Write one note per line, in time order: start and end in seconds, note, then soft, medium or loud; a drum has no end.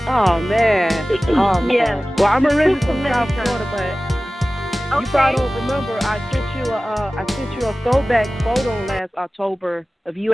0.00 0.18 G1 loud
0.00 0.26 A#3 medium
0.00 0.29 A#3 loud
0.00 0.26 D#4 soft
0.00 0.27 G4 soft
0.00 0.27 A#4 medium
0.00 0.24 D#5 medium
0.00 0.24 G5 medium
0.00 0.22 A#5 medium
0.00 0.24 D#6 medium
0.25 0.73 G1 loud
0.25 1.18 G2 medium
0.25 2.77 A3 medium
0.25 2.78 C4 medium
0.25 0.61 D4 loud
0.25 2.78 F4 medium
0.25 2.79 A4 medium
0.25 2.78 A4 medium
0.25 2.79 C5 medium
0.25 2.79 F5 medium
0.25 2.79 C6 medium
0.25 kick loud
0.25 closed hi-hat loud
0.58 1.23 F4 loud
0.58 closed hi-hat medium
0.90 1.13 G1 loud
0.90 1.04 C4 medium
0.90 1.04 F4 medium
0.90 1.04 A4 medium
0.90 snare loud
0.90 closed hi-hat medium
0.90 tambourine medium
1.22 1.57 G1 loud
1.22 1.36 C4 medium
1.22 1.36 F4 medium
1.22 1.88 F4 loud
1.22 1.36 A4 loud
1.22 kick medium
1.22 closed hi-hat medium
1.54 1.68 C4 medium
1.54 1.68 F4 medium
1.54 1.68 A4 medium
1.54 kick medium
1.54 closed hi-hat medium
1.86 2.09 G1 medium
1.86 closed hi-hat medium
2.02 2.48 C4 medium
2.02 2.48 F4 loud
2.02 2.48 A4 loud
2.18 2.41 G1 loud
2.18 2.33 D#4 medium
2.18 snare loud
2.18 closed hi-hat loud
2.18 tambourine medium
2.50 2.73 G1 medium
2.50 3.48 D4 loud
2.50 open hi-hat medium
2.81 3.28 G1 loud
2.81 3.74 G2 medium
2.81 5.33 A#3 medium
2.81 5.33 D4 medium
2.81 5.34 F4 medium
2.81 5.34 G4 medium
2.81 7.89 F5 medium
2.81 5.35 G5 medium
2.81 7.89 A#5 medium
2.81 7.89 D6 medium
2.81 kick loud
2.81 closed hi-hat loud
3.14 closed hi-hat medium
3.30 kick loud
3.46 3.69 G1 loud
3.46 3.59 F4 medium
3.46 4.10 F4 loud
3.46 3.59 G4 medium
3.46 3.59 A#4 medium
3.46 snare loud
3.46 closed hi-hat medium
3.46 tambourine medium
3.78 4.12 G1 medium
3.78 3.91 F4 medium
3.78 3.91 G4 medium
3.78 3.91 A#4 loud
3.78 closed hi-hat medium
4.10 4.23 F4 medium
4.10 5.07 F4 loud
4.10 4.23 G4 medium
4.10 4.23 A#4 medium
4.10 kick medium
4.10 closed hi-hat medium
4.41 4.64 G1 loud
4.41 kick medium
4.41 closed hi-hat medium
4.58 5.03 F4 loud
4.58 5.03 G4 medium
4.58 5.03 A#4 loud
4.73 4.97 G1 loud
4.73 snare loud
4.73 closed hi-hat loud
4.73 tambourine medium
5.05 5.28 G1 loud
5.05 5.37 G4 loud
5.05 open hi-hat medium
5.36 5.83 G1 loud
5.36 6.29 G2 medium
5.36 7.88 A#2 medium
5.36 7.88 D4 medium
5.36 7.89 F4 medium
5.36 5.97 G4 loud
5.36 5.44 A4 medium
5.36 7.90 D5 medium
5.36 kick loud
5.36 closed hi-hat loud
5.45 7.92 A#5 medium
5.69 closed hi-hat medium
6.01 6.24 G1 loud
6.01 6.15 D4 medium
6.01 6.15 F4 medium
6.01 6.93 F4 loud
6.01 6.15 A#4 medium
6.01 snare loud
6.01 closed hi-hat medium
6.01 tambourine medium
6.33 6.67 G1 loud
6.33 6.47 D4 medium
6.33 6.47 F4 medium
6.33 6.47 A#4 loud
6.33 kick medium
6.33 closed hi-hat medium
6.65 6.79 D4 medium
6.65 6.78 F4 medium
6.65 6.79 A#4 medium
6.65 closed hi-hat medium
6.97 7.20 G1 medium
6.97 closed hi-hat medium
7.13 7.58 D4 medium
7.13 7.58 F4 medium
7.13 7.58 A#4 loud
7.28 7.52 G1 loud
7.28 7.62 G3 medium
7.28 snare loud
7.28 closed hi-hat loud
7.28 tambourine medium
7.61 7.84 G1 loud
7.61 7.92 A3 medium
7.61 open hi-hat medium
7.91 8.39 G1 loud
7.91 8.84 G2 medium
7.91 8.99 A#2 medium
7.91 8.58 A3 loud
7.91 8.99 D#4 medium
7.91 8.99 G4 medium
7.91 8.99 D#5 medium
7.91 8.99 G5 medium
7.91 8.99 A#5 medium
7.91 8.99 D#6 medium
7.91 kick loud
7.91 closed hi-hat loud
8.24 closed hi-hat medium
8.40 kick loud
8.56 8.79 G1 loud
8.56 8.89 A#3 medium
8.56 8.70 D#4 medium
8.56 8.70 G4 medium
8.56 8.70 A#4 medium
8.56 snare loud
8.56 closed hi-hat medium
8.56 tambourine medium
8.88 8.99 G1 loud
8.88 8.99 C4 medium
8.88 8.99 D#4 medium
8.88 8.99 G4 medium
8.88 8.99 A#4 loud
8.88 closed hi-hat medium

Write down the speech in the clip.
Oh man. Oh man. Yes. Well, I'm originally from South times. Florida, but Okay. you probably don't remember. I sent you a uh, I sent you a throwback photo last October of you